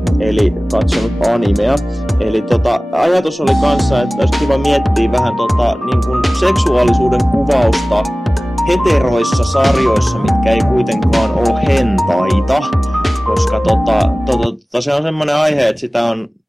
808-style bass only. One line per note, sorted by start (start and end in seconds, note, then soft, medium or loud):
0.07 0.38 A#1 loud
0.39 0.80 A#1 loud
0.81 1.15 A#1 loud
1.13 1.23 G#1 loud
1.45 2.07 A#1 loud
2.09 2.29 A#1 loud
2.52 2.62 F2 loud
3.47 3.70 C2 loud
3.69 3.79 A#1 loud
3.79 4.00 C3 loud
4.22 4.83 C2 loud
4.86 5.19 C2 loud
5.18 5.28 G2 loud
5.49 5.70 C2 loud
5.92 6.15 C2 loud
6.13 6.23 A#1 loud
6.24 6.47 C2 loud
6.45 6.55 D#2 loud
6.56 6.86 C2 loud
6.88 7.18 A#1 loud
7.20 7.61 A#1 loud
7.62 7.96 A#1 loud
7.94 8.04 G#1 loud
8.26 8.87 A#1 loud
8.90 9.10 A#1 loud
9.32 9.63 F2 loud
9.64 9.87 A#1 loud
9.86 9.96 D2 loud
9.96 10.19 A#2 loud
10.17 10.28 D3 loud
10.28 10.51 C2 loud
10.49 10.59 A#1 loud
10.60 10.80 C3 loud
11.03 11.64 C2 loud
11.66 12.00 C2 loud
11.98 12.08 G2 loud
12.30 12.51 C2 loud
12.73 12.95 C2 loud
12.94 13.04 A#1 loud
13.05 13.27 C2 loud
13.26 13.36 D#2 loud
13.37 13.67 C2 loud
13.69 13.99 A#1 loud
14.00 14.41 A#1 loud
14.43 14.46 A#1 loud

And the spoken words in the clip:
eli katsonut animea. Eli tota, ajatus oli kanssa, että olisi kiva miettiä vähän tota, niin kuin seksuaalisuuden kuvausta heteroissa sarjoissa, mitkä ei kuitenkaan ole hentaita, koska tota, tota, tota, se on semmoinen aihe, että sitä on